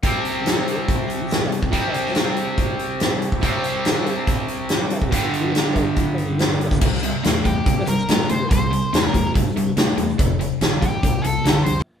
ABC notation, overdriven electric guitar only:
X:1
M:4/4
L:1/8
Q:1/4=142
K:Gdor
V:1 name="Overdriven electric guitar" clef=bass
[C,G,C]8 | [C,G,C]8 | [C,G,C]8 | [G,,D,G,]8 |
[C,G,] [C,G,] [C,A,] [C,A,] [C,G,] [C,G,] [C,A,] [C,A,] | [C,G,] [C,G,] [C,A,] [C,A,] [C,G,] [C,G,] [C,A,] [C,A,] | [F,,C,] [F,,C,] [F,,D,] [F,,D,] [F,,C,] [F,,C,] [F,,D,] [F,,D,] |]